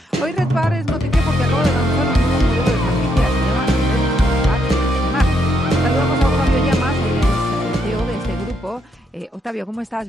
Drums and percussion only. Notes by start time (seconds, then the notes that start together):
0.13 snare
0.38 high tom
0.50 high tom
0.63 mid tom
0.88 floor tom
1.01 floor tom
1.14 kick, open hi-hat
1.64 snare, open hi-hat
2.15 kick, open hi-hat
2.40 kick
2.66 snare, open hi-hat
3.16 kick, open hi-hat
3.67 snare, open hi-hat
4.19 kick, open hi-hat
4.44 kick
4.70 snare, open hi-hat
5.20 kick, open hi-hat
5.71 snare, open hi-hat
6.21 kick, open hi-hat
6.47 kick
6.72 snare, open hi-hat
7.22 kick, open hi-hat
7.73 snare, open hi-hat
7.99 kick
8.25 kick, open hi-hat
8.50 kick
8.76 snare, open hi-hat
9.02 kick